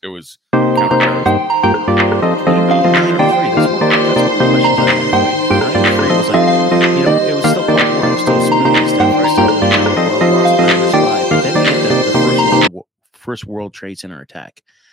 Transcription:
0.53 synth stab C3 A#3 D#4 G4 C5, string machine C5 C6, cabasa
0.67 cabasa
0.77 synth bell A#5, cabasa
0.91 synth stab C3 A#3 D#4 G4 C5, synth bell A#5, cabasa
1.02 clap, cabasa
1.15 cabasa
1.26 synth stab G2 A#3 D#4 G4 C5, synth bell G5, cabasa
1.39 cabasa
1.50 synth bell A#5, cabasa
1.63 synth stab G2 A#3 F4 G4 G5, synth bell A#5, cabasa
1.74 cross-stick, cabasa
1.88 synth stab G2 A#3 F4 G4 D5, cabasa
1.98 clap, cabasa
2.12 cross-stick, cabasa
2.22 synth stab F3 C4 F4 A4 D#5, ambient pad F4, cabasa
2.36 cabasa
2.47 synth stab F3 C4 F4 A4 D#5, cabasa
2.60 cabasa
2.71 synth bell F5, cabasa
2.84 synth stab F3 C4 F4 A4 D#5, cabasa
2.95 clap, cabasa
3.19 synth stab D#3 A#3 D#4 G4 D5, ambient pad D#4, synth bell G5, cabasa
3.33 synth bell G5, cabasa
3.43 cabasa
3.57 synth stab D#3 A#3 D#4 G4 F5, cabasa
3.68 cabasa
3.81 synth stab D#3 A#3 D#4 G4 D5, cabasa
3.92 clap, cabasa
4.16 synth stab C3 A#3 D#4 G4 D5, cabasa
4.30 cabasa
4.40 synth stab C3 A#3 D#4 G4 C5, cabasa
4.54 cabasa
4.64 synth bell A#5, cabasa
4.78 synth stab C3 A#3 D#4 G4 C5, synth bell A#5, cabasa
4.89 clap, cabasa
5.13 synth stab G2 A#3 D#4 G4 C5, synth bell G5, cabasa
5.37 cabasa
5.50 synth stab G2 A#3 F4 G4 G5
5.61 cross-stick, cabasa
5.75 synth stab G2 A#3 F4 G4 D5, cabasa
5.85 clap, cabasa
5.99 cross-stick
6.09 synth stab F3 C4 F4 A4 D#5, ambient pad F4, cabasa
6.23 cabasa
6.34 synth stab F3 C4 F4 A4 D#5, synth bell F5, cabasa
6.47 synth bell F5
6.58 cabasa
6.71 synth stab F3 C4 F4 A4 D#5, cabasa
6.82 clap, cabasa
7.06 synth stab D#3 A#3 D#4 G4 D5, ambient pad D#4, synth bell D#5, cabasa
7.20 cabasa
7.31 cabasa
7.44 synth stab D#3 A#3 D#4 G4 F5, cabasa
7.55 cabasa
7.68 synth stab D#3 A#3 D#4 G4 D5, cabasa
7.79 clap, cabasa
7.93 cabasa
8.03 synth stab C3 A#3 D#4 G4 D5, cabasa
8.17 cabasa
8.27 synth stab C3 A#3 D#4 G4 C5, string machine C5 C6, cabasa
8.41 cabasa
8.52 synth bell A#5, cabasa
8.65 synth stab C3 A#3 D#4 G4 C5, synth bell A#5, cabasa
8.76 clap, cabasa
8.89 cabasa
9.00 synth stab G2 A#3 D#4 G4 C5, synth bell G5, cabasa
9.13 cabasa
9.24 synth bell A#5, cabasa
9.38 synth stab G2 A#3 F4 G4 G5, synth bell A#5, cabasa
9.48 cross-stick, cabasa
9.62 synth stab G2 A#3 F4 G4 D5, cabasa
9.72 clap, cabasa
9.86 cross-stick, cabasa
9.97 synth stab F3 C4 F4 A4 D#5, ambient pad F4, cabasa
10.10 cabasa
10.21 synth stab F3 C4 F4 A4 D#5, cabasa
10.34 cabasa
10.45 synth bell F5, cabasa
10.59 synth stab F3 C4 F4 A4 D#5, cabasa
10.69 clap, cabasa
10.83 cabasa
10.93 synth stab D#3 A#3 D#4 G4 D5, ambient pad D#4, synth bell G5, cabasa
11.07 synth bell G5, cabasa
11.18 cabasa
11.31 synth stab D#3 A#3 D#4 G4 F5, cabasa
11.42 cabasa
11.55 synth stab D#3 A#3 D#4 G4 D5, cabasa
11.66 clap, cabasa
11.80 cabasa
11.90 synth stab C3 A#3 D#4 G4 D5, cabasa
12.04 cabasa
12.14 synth stab C3 A#3 D#4 G4 C5, cabasa
12.28 cabasa
12.39 synth bell A#5, cabasa
12.52 synth stab C3 A#3 D#4 G4 C5, synth bell A#5, cabasa
12.63 clap, cabasa

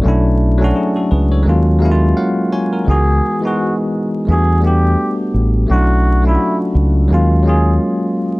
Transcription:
0.02 fingered electric bass B1, tine electric piano F#3 A3 C#4
0.06 tine electric piano D4 E4
0.58 tine electric piano F#3 A3 C#4
0.63 tine electric piano D4 F#4
0.76 tine electric piano E4 G#4
0.96 tine electric piano F#4 A4
1.11 fingered electric bass C#2, tine electric piano G#4 B4
1.32 tine electric piano A4 C#5
1.43 fingered electric bass D#2, tine electric piano F#3 G#3 A#3
1.48 tine electric piano C#4 F4
1.79 tine electric piano F#3 G#3 A#3 F5
1.84 tine electric piano C#4 E4
1.91 tine electric piano F4
2.17 tine electric piano C#5 F5 F#5
2.52 tine electric piano A#4 C#5 G#5
2.73 tine electric piano F#4 A#4
2.84 fingered electric bass C#2, tine electric piano E3 G#3 B3
2.89 tine electric piano D#4 F#4, muted trumpet G#4
3.40 tine electric piano E3 G#3 B3
3.45 tine electric piano D#4 G#4, muted trumpet F#4
4.25 fingered electric bass E2, tine electric piano G3 A3 B3
4.30 tine electric piano D4 F#4, muted trumpet G#4
4.61 tine electric piano G3 A3 B3
4.66 tine electric piano D4 G4, muted trumpet G4
5.34 fingered electric bass A1
5.67 fingered electric bass B1, tine electric piano F#3 A3 C#4
5.71 tine electric piano D4 E4, muted trumpet F#4
6.22 tine electric piano F#3 A3 C#4
6.27 tine electric piano D4 F4, muted trumpet E4
6.35 tine electric piano F#4
6.75 fingered electric bass C#2
7.08 fingered electric bass D#2, tine electric piano F#3 G#3 A#3
7.13 tine electric piano C#4 F4
7.43 tine electric piano F#3 G#3 A#3
7.48 tine electric piano C#4 F4, muted trumpet G#4

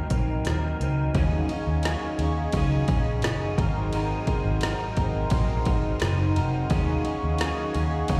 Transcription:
Already playing: clean electric guitar G#2 D#3 F#3 C4 D#4
0.10 picked electric bass A#1, clean electric guitar F#3 C4 D#4 A#4, kick, closed hi-hat
0.45 picked electric bass D#2, clean electric guitar F#3 C4 D#4 A#4, snare, closed hi-hat
0.80 picked electric bass C#2, clean electric guitar F#3 C4 D#4 A#4, closed hi-hat
1.15 picked electric bass D#2, clean electric guitar D#3 F#3 C#4 D#4 G#4, analog synth pad G#4 F5 F#5 C#6, kick, ride
1.49 clean electric guitar D#4 G#4, ride
1.53 clean electric guitar C#4
1.67 picked electric bass D#2
1.83 clean electric guitar D#3 F#3 C#4 D#4 G#4, snare, ride
2.18 picked electric bass D#2, clean electric guitar D#4 G#4, ride
2.22 clean electric guitar C#4
2.52 picked electric bass C#2, clean electric guitar F#3 C#4 D#4, kick, ride
2.57 clean electric guitar G#4
2.88 picked electric bass A#1, clean electric guitar C#4 D#4 G#4, kick, ride
3.22 picked electric bass F#1, clean electric guitar D#3 F#3 C#4 D#4 G#4, snare, ride
3.58 picked electric bass G#1, clean electric guitar F#3 C4 D#4 A#4, analog synth pad A#5 C6, kick, ride
3.93 clean electric guitar G#2 D#3 F#3 C4 D#4 A#4, ride
4.27 clean electric guitar C4 D#4 A#4, kick, ride
4.32 clean electric guitar F#3
4.45 picked electric bass G#1
4.61 clean electric guitar G#2 D#3 F#3 C4 D#4 A#4, snare, ride
4.97 picked electric bass G#1, clean electric guitar F#3 C4 D#4 A#4, kick, ride
5.30 picked electric bass A#1, clean electric guitar F#3 C4 D#4, kick, ride
5.34 clean electric guitar A#4
5.65 picked electric bass G#1, clean electric guitar F#3 C4 D#4 A#4, kick, ride
6.00 picked electric bass F#1, clean electric guitar G#2 D#3 F#3 C4 D#4 A#4, snare, ride
6.35 picked electric bass F1, clean electric guitar F#3 C4 D#4 A#4, ride
6.70 picked electric bass D#2, clean electric guitar D#3 F#3 C#4 D#4 G#4, analog synth pad G#4 F5 C#6, kick, ride
7.05 clean electric guitar C#4 D#4 G#4, ride
7.24 picked electric bass D#2
7.38 clean electric guitar D#3 F#3 C#4 D#4 G#4, snare, ride
7.74 picked electric bass D#2, clean electric guitar C#4 D#4 G#4, ride
8.08 picked electric bass C#2, clean electric guitar F#3 C#4 D#4, kick, ride
8.13 clean electric guitar G#4

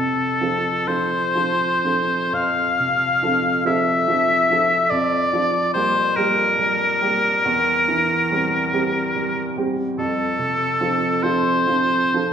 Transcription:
Already playing: grand piano F2 C3, oboe A4
0.41 grand piano F3 C4 A4
0.87 grand piano F3 C4 A4, oboe C5
1.35 grand piano F3
1.85 grand piano F3 C4 A4
2.32 grand piano F2, oboe F5
2.79 grand piano C3
3.23 grand piano F3 C4 A4
3.65 grand piano F3 C4 A4, oboe E5
4.08 grand piano F3
4.51 grand piano F3 C4 A4
4.90 grand piano F2, oboe D5
5.33 grand piano F3
5.74 grand piano G3 A#3 G4, oboe C5
6.16 grand piano G3 A#3 G4, oboe A#4
6.59 grand piano G3
7.01 grand piano G3 A#3 G4
7.45 grand piano E2
7.88 grand piano E3
8.31 grand piano G3 C4 G4
8.73 grand piano G3 C4 G4
9.15 grand piano G3
9.57 grand piano G3 C4 G4
9.98 grand piano F2, oboe A4
10.38 grand piano C3
10.81 grand piano F3 C4 A4
11.22 grand piano F3 C4 A4, oboe C5
11.67 grand piano F3
12.14 grand piano F3 C4 A4

